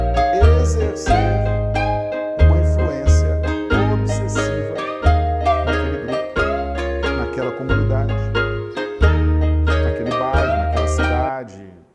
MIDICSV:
0, 0, Header, 1, 5, 480
1, 0, Start_track
1, 0, Key_signature, -4, "major"
1, 0, Tempo, 661521
1, 776, Time_signature, 4, 2, 24, 8
1, 8194, End_track
2, 0, Start_track
2, 0, Title_t, "Resonator guitar played with a steel bar"
2, 0, Program_c, 0, 25
2, 0, Note_on_c, 0, 70, 68
2, 0, Note_on_c, 0, 77, 84
2, 89, Note_off_c, 0, 70, 0
2, 114, Note_off_c, 0, 77, 0
2, 120, Note_on_c, 0, 68, 74
2, 123, Note_on_c, 0, 77, 95
2, 293, Note_off_c, 0, 68, 0
2, 311, Note_on_c, 0, 67, 70
2, 312, Note_off_c, 0, 77, 0
2, 320, Note_on_c, 0, 75, 95
2, 755, Note_off_c, 0, 67, 0
2, 796, Note_on_c, 0, 72, 75
2, 800, Note_on_c, 0, 79, 101
2, 803, Note_off_c, 0, 75, 0
2, 1237, Note_off_c, 0, 72, 0
2, 1272, Note_off_c, 0, 79, 0
2, 1272, Note_on_c, 0, 72, 73
2, 1275, Note_on_c, 0, 80, 91
2, 2481, Note_off_c, 0, 72, 0
2, 2482, Note_off_c, 0, 80, 0
2, 2519, Note_on_c, 0, 63, 51
2, 2521, Note_on_c, 0, 72, 67
2, 2692, Note_off_c, 0, 63, 0
2, 2709, Note_off_c, 0, 72, 0
2, 2709, Note_on_c, 0, 63, 58
2, 2712, Note_on_c, 0, 70, 73
2, 3154, Note_off_c, 0, 63, 0
2, 3178, Note_off_c, 0, 70, 0
2, 3179, Note_on_c, 0, 68, 62
2, 3181, Note_on_c, 0, 73, 80
2, 3444, Note_off_c, 0, 68, 0
2, 3469, Note_on_c, 0, 67, 61
2, 3472, Note_off_c, 0, 73, 0
2, 3473, Note_on_c, 0, 75, 76
2, 3646, Note_off_c, 0, 67, 0
2, 3667, Note_off_c, 0, 75, 0
2, 3671, Note_on_c, 0, 77, 84
2, 3675, Note_on_c, 0, 68, 63
2, 3932, Note_off_c, 0, 68, 0
2, 3958, Note_off_c, 0, 77, 0
2, 3958, Note_on_c, 0, 67, 65
2, 3963, Note_on_c, 0, 75, 83
2, 4130, Note_off_c, 0, 67, 0
2, 4152, Note_off_c, 0, 75, 0
2, 4152, Note_on_c, 0, 68, 60
2, 4159, Note_on_c, 0, 73, 80
2, 4410, Note_off_c, 0, 68, 0
2, 4440, Note_on_c, 0, 67, 59
2, 4441, Note_off_c, 0, 73, 0
2, 4449, Note_on_c, 0, 75, 75
2, 4490, Note_off_c, 0, 67, 0
2, 4498, Note_off_c, 0, 75, 0
2, 4635, Note_on_c, 0, 68, 67
2, 4639, Note_on_c, 0, 77, 89
2, 4892, Note_off_c, 0, 68, 0
2, 4918, Note_on_c, 0, 65, 62
2, 4921, Note_off_c, 0, 77, 0
2, 4925, Note_on_c, 0, 73, 84
2, 5090, Note_off_c, 0, 65, 0
2, 5113, Note_off_c, 0, 73, 0
2, 5122, Note_on_c, 0, 61, 66
2, 5126, Note_on_c, 0, 70, 82
2, 6326, Note_off_c, 0, 61, 0
2, 6360, Note_on_c, 0, 63, 60
2, 6361, Note_off_c, 0, 70, 0
2, 6364, Note_on_c, 0, 72, 77
2, 6410, Note_off_c, 0, 63, 0
2, 6412, Note_off_c, 0, 72, 0
2, 6548, Note_on_c, 0, 63, 66
2, 6555, Note_on_c, 0, 70, 82
2, 6993, Note_off_c, 0, 63, 0
2, 7038, Note_on_c, 0, 68, 72
2, 7040, Note_off_c, 0, 70, 0
2, 7049, Note_on_c, 0, 73, 93
2, 7294, Note_off_c, 0, 68, 0
2, 7327, Note_off_c, 0, 73, 0
2, 7334, Note_on_c, 0, 67, 68
2, 7338, Note_on_c, 0, 75, 86
2, 7500, Note_off_c, 0, 67, 0
2, 7519, Note_off_c, 0, 75, 0
2, 7520, Note_on_c, 0, 70, 67
2, 7532, Note_on_c, 0, 77, 86
2, 7775, Note_off_c, 0, 70, 0
2, 7809, Note_off_c, 0, 77, 0
2, 7810, Note_on_c, 0, 67, 73
2, 7814, Note_on_c, 0, 75, 85
2, 7978, Note_off_c, 0, 67, 0
2, 7997, Note_off_c, 0, 75, 0
2, 8003, Note_on_c, 0, 70, 73
2, 8010, Note_on_c, 0, 79, 98
2, 8194, Note_off_c, 0, 70, 0
2, 8194, Note_off_c, 0, 79, 0
2, 8194, End_track
3, 0, Start_track
3, 0, Title_t, "Vibraphone"
3, 0, Program_c, 1, 11
3, 0, Note_on_c, 1, 73, 76
3, 88, Note_off_c, 1, 73, 0
3, 110, Note_on_c, 1, 73, 76
3, 287, Note_off_c, 1, 73, 0
3, 301, Note_on_c, 1, 70, 78
3, 750, Note_off_c, 1, 70, 0
3, 776, Note_on_c, 1, 75, 82
3, 1227, Note_off_c, 1, 75, 0
3, 1274, Note_on_c, 1, 75, 73
3, 2482, Note_off_c, 1, 75, 0
3, 2507, Note_on_c, 1, 68, 63
3, 2685, Note_off_c, 1, 68, 0
3, 2696, Note_on_c, 1, 63, 66
3, 3147, Note_off_c, 1, 63, 0
3, 3177, Note_on_c, 1, 70, 66
3, 3443, Note_off_c, 1, 70, 0
3, 3462, Note_on_c, 1, 72, 66
3, 3642, Note_off_c, 1, 72, 0
3, 3660, Note_on_c, 1, 70, 66
3, 3924, Note_off_c, 1, 70, 0
3, 3949, Note_on_c, 1, 72, 69
3, 4126, Note_off_c, 1, 72, 0
3, 4140, Note_on_c, 1, 70, 66
3, 4404, Note_off_c, 1, 70, 0
3, 4428, Note_on_c, 1, 72, 68
3, 4514, Note_off_c, 1, 72, 0
3, 4617, Note_on_c, 1, 73, 75
3, 4882, Note_off_c, 1, 73, 0
3, 4908, Note_on_c, 1, 70, 66
3, 5085, Note_off_c, 1, 70, 0
3, 5106, Note_on_c, 1, 65, 69
3, 6318, Note_off_c, 1, 65, 0
3, 6351, Note_on_c, 1, 68, 72
3, 6436, Note_off_c, 1, 68, 0
3, 6543, Note_on_c, 1, 63, 74
3, 6991, Note_off_c, 1, 63, 0
3, 7021, Note_on_c, 1, 70, 77
3, 7285, Note_off_c, 1, 70, 0
3, 7305, Note_on_c, 1, 72, 79
3, 7484, Note_off_c, 1, 72, 0
3, 7505, Note_on_c, 1, 70, 76
3, 7767, Note_off_c, 1, 70, 0
3, 7788, Note_on_c, 1, 72, 73
3, 7966, Note_off_c, 1, 72, 0
3, 7970, Note_on_c, 1, 75, 77
3, 8194, Note_off_c, 1, 75, 0
3, 8194, End_track
4, 0, Start_track
4, 0, Title_t, "Ukulele"
4, 0, Program_c, 2, 24
4, 0, Note_on_c, 2, 63, 78
4, 0, Note_on_c, 2, 67, 80
4, 0, Note_on_c, 2, 70, 72
4, 0, Note_on_c, 2, 73, 86
4, 94, Note_off_c, 2, 73, 0
4, 101, Note_off_c, 2, 70, 0
4, 103, Note_on_c, 2, 73, 54
4, 104, Note_off_c, 2, 63, 0
4, 105, Note_off_c, 2, 67, 0
4, 117, Note_on_c, 2, 63, 45
4, 294, Note_off_c, 2, 63, 0
4, 297, Note_off_c, 2, 73, 0
4, 297, Note_on_c, 2, 70, 54
4, 303, Note_on_c, 2, 63, 56
4, 307, Note_on_c, 2, 67, 56
4, 312, Note_on_c, 2, 73, 57
4, 573, Note_off_c, 2, 73, 0
4, 581, Note_off_c, 2, 67, 0
4, 581, Note_on_c, 2, 73, 52
4, 583, Note_off_c, 2, 70, 0
4, 586, Note_off_c, 2, 63, 0
4, 590, Note_on_c, 2, 67, 47
4, 596, Note_on_c, 2, 63, 45
4, 761, Note_off_c, 2, 67, 0
4, 768, Note_off_c, 2, 63, 0
4, 770, Note_on_c, 2, 67, 74
4, 776, Note_off_c, 2, 73, 0
4, 777, Note_on_c, 2, 63, 71
4, 780, Note_on_c, 2, 68, 83
4, 784, Note_on_c, 2, 72, 80
4, 1045, Note_off_c, 2, 72, 0
4, 1054, Note_on_c, 2, 72, 53
4, 1055, Note_off_c, 2, 68, 0
4, 1057, Note_off_c, 2, 63, 0
4, 1059, Note_off_c, 2, 67, 0
4, 1063, Note_on_c, 2, 68, 47
4, 1065, Note_on_c, 2, 63, 41
4, 1252, Note_off_c, 2, 72, 0
4, 1255, Note_off_c, 2, 63, 0
4, 1257, Note_off_c, 2, 68, 0
4, 1263, Note_on_c, 2, 63, 60
4, 1267, Note_on_c, 2, 68, 61
4, 1270, Note_on_c, 2, 72, 59
4, 1528, Note_off_c, 2, 72, 0
4, 1536, Note_on_c, 2, 72, 55
4, 1538, Note_off_c, 2, 68, 0
4, 1542, Note_off_c, 2, 63, 0
4, 1547, Note_on_c, 2, 68, 49
4, 1551, Note_on_c, 2, 63, 44
4, 1724, Note_off_c, 2, 63, 0
4, 1727, Note_off_c, 2, 68, 0
4, 1731, Note_off_c, 2, 72, 0
4, 1733, Note_on_c, 2, 63, 75
4, 1735, Note_on_c, 2, 68, 80
4, 1740, Note_on_c, 2, 72, 78
4, 2012, Note_off_c, 2, 72, 0
4, 2021, Note_off_c, 2, 63, 0
4, 2021, Note_on_c, 2, 72, 52
4, 2022, Note_off_c, 2, 68, 0
4, 2029, Note_on_c, 2, 68, 47
4, 2041, Note_on_c, 2, 63, 46
4, 2212, Note_off_c, 2, 63, 0
4, 2215, Note_off_c, 2, 72, 0
4, 2216, Note_off_c, 2, 68, 0
4, 2220, Note_on_c, 2, 63, 57
4, 2224, Note_on_c, 2, 68, 69
4, 2229, Note_on_c, 2, 72, 68
4, 2482, Note_off_c, 2, 72, 0
4, 2491, Note_on_c, 2, 72, 61
4, 2492, Note_off_c, 2, 68, 0
4, 2499, Note_off_c, 2, 63, 0
4, 2501, Note_on_c, 2, 68, 53
4, 2508, Note_on_c, 2, 63, 47
4, 2678, Note_off_c, 2, 63, 0
4, 2684, Note_off_c, 2, 68, 0
4, 2684, Note_on_c, 2, 70, 65
4, 2687, Note_on_c, 2, 63, 74
4, 2691, Note_off_c, 2, 72, 0
4, 2693, Note_on_c, 2, 68, 77
4, 2698, Note_on_c, 2, 75, 83
4, 2960, Note_off_c, 2, 75, 0
4, 2969, Note_on_c, 2, 75, 55
4, 2974, Note_off_c, 2, 68, 0
4, 2976, Note_off_c, 2, 70, 0
4, 2978, Note_off_c, 2, 63, 0
4, 2983, Note_on_c, 2, 68, 43
4, 2986, Note_on_c, 2, 63, 42
4, 3154, Note_off_c, 2, 63, 0
4, 3155, Note_off_c, 2, 68, 0
4, 3158, Note_on_c, 2, 70, 68
4, 3163, Note_off_c, 2, 75, 0
4, 3163, Note_on_c, 2, 63, 69
4, 3164, Note_on_c, 2, 68, 78
4, 3171, Note_on_c, 2, 75, 84
4, 3441, Note_off_c, 2, 75, 0
4, 3449, Note_on_c, 2, 75, 51
4, 3453, Note_off_c, 2, 70, 0
4, 3456, Note_off_c, 2, 63, 0
4, 3456, Note_off_c, 2, 68, 0
4, 3468, Note_on_c, 2, 63, 45
4, 3641, Note_off_c, 2, 63, 0
4, 3644, Note_on_c, 2, 70, 57
4, 3650, Note_off_c, 2, 75, 0
4, 3650, Note_on_c, 2, 63, 55
4, 3654, Note_on_c, 2, 68, 63
4, 3658, Note_on_c, 2, 75, 67
4, 3914, Note_off_c, 2, 75, 0
4, 3923, Note_on_c, 2, 75, 45
4, 3928, Note_off_c, 2, 63, 0
4, 3936, Note_off_c, 2, 70, 0
4, 3937, Note_on_c, 2, 63, 42
4, 3941, Note_off_c, 2, 68, 0
4, 4110, Note_off_c, 2, 63, 0
4, 4114, Note_on_c, 2, 70, 66
4, 4117, Note_off_c, 2, 75, 0
4, 4119, Note_on_c, 2, 63, 70
4, 4125, Note_on_c, 2, 68, 74
4, 4125, Note_on_c, 2, 75, 79
4, 4404, Note_off_c, 2, 75, 0
4, 4411, Note_off_c, 2, 70, 0
4, 4413, Note_off_c, 2, 63, 0
4, 4413, Note_on_c, 2, 75, 55
4, 4416, Note_off_c, 2, 68, 0
4, 4424, Note_on_c, 2, 63, 46
4, 4611, Note_off_c, 2, 75, 0
4, 4612, Note_on_c, 2, 70, 74
4, 4614, Note_off_c, 2, 63, 0
4, 4617, Note_on_c, 2, 65, 82
4, 4620, Note_on_c, 2, 68, 80
4, 4624, Note_on_c, 2, 73, 81
4, 4888, Note_off_c, 2, 73, 0
4, 4894, Note_off_c, 2, 68, 0
4, 4897, Note_on_c, 2, 73, 51
4, 4900, Note_off_c, 2, 70, 0
4, 4902, Note_off_c, 2, 65, 0
4, 4903, Note_on_c, 2, 68, 50
4, 4912, Note_on_c, 2, 65, 44
4, 5093, Note_off_c, 2, 73, 0
4, 5094, Note_off_c, 2, 65, 0
4, 5096, Note_off_c, 2, 68, 0
4, 5098, Note_on_c, 2, 70, 75
4, 5102, Note_on_c, 2, 65, 72
4, 5106, Note_on_c, 2, 68, 85
4, 5110, Note_on_c, 2, 73, 85
4, 5372, Note_off_c, 2, 73, 0
4, 5375, Note_off_c, 2, 68, 0
4, 5379, Note_off_c, 2, 65, 0
4, 5381, Note_on_c, 2, 73, 54
4, 5383, Note_off_c, 2, 70, 0
4, 5384, Note_on_c, 2, 68, 51
4, 5388, Note_on_c, 2, 65, 44
4, 5575, Note_off_c, 2, 73, 0
4, 5576, Note_off_c, 2, 65, 0
4, 5577, Note_off_c, 2, 68, 0
4, 5580, Note_on_c, 2, 70, 55
4, 5585, Note_on_c, 2, 65, 57
4, 5587, Note_on_c, 2, 68, 62
4, 5592, Note_on_c, 2, 73, 71
4, 5860, Note_off_c, 2, 73, 0
4, 5864, Note_off_c, 2, 70, 0
4, 5866, Note_off_c, 2, 65, 0
4, 5868, Note_off_c, 2, 68, 0
4, 5868, Note_on_c, 2, 73, 55
4, 5876, Note_on_c, 2, 68, 52
4, 5884, Note_on_c, 2, 65, 48
4, 6051, Note_off_c, 2, 65, 0
4, 6056, Note_on_c, 2, 70, 77
4, 6059, Note_off_c, 2, 73, 0
4, 6060, Note_off_c, 2, 68, 0
4, 6060, Note_on_c, 2, 65, 79
4, 6069, Note_on_c, 2, 68, 83
4, 6069, Note_on_c, 2, 73, 88
4, 6342, Note_off_c, 2, 70, 0
4, 6344, Note_off_c, 2, 65, 0
4, 6349, Note_off_c, 2, 68, 0
4, 6349, Note_off_c, 2, 73, 0
4, 6359, Note_on_c, 2, 68, 46
4, 6364, Note_on_c, 2, 65, 42
4, 6542, Note_off_c, 2, 68, 0
4, 6543, Note_off_c, 2, 65, 0
4, 6544, Note_on_c, 2, 70, 77
4, 6546, Note_on_c, 2, 63, 67
4, 6551, Note_on_c, 2, 68, 79
4, 6555, Note_on_c, 2, 75, 83
4, 6821, Note_off_c, 2, 75, 0
4, 6826, Note_off_c, 2, 70, 0
4, 6827, Note_off_c, 2, 63, 0
4, 6829, Note_on_c, 2, 75, 49
4, 6830, Note_off_c, 2, 68, 0
4, 6838, Note_on_c, 2, 68, 49
4, 6842, Note_on_c, 2, 63, 42
4, 7012, Note_off_c, 2, 63, 0
4, 7014, Note_off_c, 2, 68, 0
4, 7014, Note_on_c, 2, 70, 71
4, 7015, Note_off_c, 2, 75, 0
4, 7020, Note_on_c, 2, 63, 81
4, 7023, Note_on_c, 2, 68, 77
4, 7024, Note_on_c, 2, 75, 85
4, 7291, Note_off_c, 2, 75, 0
4, 7300, Note_on_c, 2, 75, 53
4, 7301, Note_off_c, 2, 70, 0
4, 7303, Note_off_c, 2, 63, 0
4, 7306, Note_off_c, 2, 68, 0
4, 7312, Note_on_c, 2, 63, 44
4, 7492, Note_off_c, 2, 63, 0
4, 7495, Note_off_c, 2, 75, 0
4, 7496, Note_on_c, 2, 70, 54
4, 7500, Note_on_c, 2, 63, 58
4, 7502, Note_on_c, 2, 67, 62
4, 7513, Note_on_c, 2, 75, 62
4, 7773, Note_off_c, 2, 75, 0
4, 7779, Note_off_c, 2, 67, 0
4, 7782, Note_on_c, 2, 75, 49
4, 7783, Note_off_c, 2, 70, 0
4, 7785, Note_off_c, 2, 63, 0
4, 7788, Note_on_c, 2, 67, 47
4, 7798, Note_on_c, 2, 63, 42
4, 7964, Note_off_c, 2, 63, 0
4, 7964, Note_off_c, 2, 67, 0
4, 7967, Note_on_c, 2, 70, 72
4, 7970, Note_off_c, 2, 75, 0
4, 7972, Note_on_c, 2, 63, 76
4, 7976, Note_on_c, 2, 67, 72
4, 7979, Note_on_c, 2, 75, 76
4, 8194, Note_off_c, 2, 63, 0
4, 8194, Note_off_c, 2, 67, 0
4, 8194, Note_off_c, 2, 70, 0
4, 8194, Note_off_c, 2, 75, 0
4, 8194, End_track
5, 0, Start_track
5, 0, Title_t, "Upright bass"
5, 0, Program_c, 3, 32
5, 0, Note_on_c, 3, 34, 107
5, 128, Note_off_c, 3, 34, 0
5, 293, Note_on_c, 3, 39, 94
5, 606, Note_off_c, 3, 39, 0
5, 779, Note_on_c, 3, 32, 97
5, 1402, Note_off_c, 3, 32, 0
5, 1739, Note_on_c, 3, 39, 104
5, 2050, Note_off_c, 3, 39, 0
5, 2216, Note_on_c, 3, 39, 88
5, 2528, Note_off_c, 3, 39, 0
5, 2697, Note_on_c, 3, 32, 103
5, 3320, Note_off_c, 3, 32, 0
5, 3658, Note_on_c, 3, 39, 88
5, 4281, Note_off_c, 3, 39, 0
5, 4618, Note_on_c, 3, 37, 101
5, 5241, Note_off_c, 3, 37, 0
5, 5578, Note_on_c, 3, 32, 89
5, 6201, Note_off_c, 3, 32, 0
5, 6534, Note_on_c, 3, 39, 104
5, 7159, Note_off_c, 3, 39, 0
5, 7495, Note_on_c, 3, 39, 91
5, 8120, Note_off_c, 3, 39, 0
5, 8194, End_track
0, 0, End_of_file